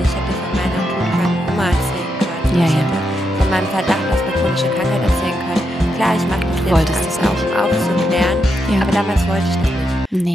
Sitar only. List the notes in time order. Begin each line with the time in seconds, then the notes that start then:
Already playing: C5
0.77 G4 E5
1.02 A4 F5
1.25 F5
3.50 D#5
3.82 D#5
3.96 C5
4.12 A#4
4.28 C5
4.44 E4 C5
6.87 D#5
7.18 D#5
7.33 C5
7.49 C5
7.64 C5
7.80 D#4 C5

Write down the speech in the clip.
Ich hätte von meiner todkranken Oma erzählen können. Ja, ich ja. hätte von meinem Verdacht auf eine chronische Krankheit erzählen können. Klar, ich mache das jetzt alles auch, um aufzuklären. Ja. Aber damals wollte ich das nicht. Nee.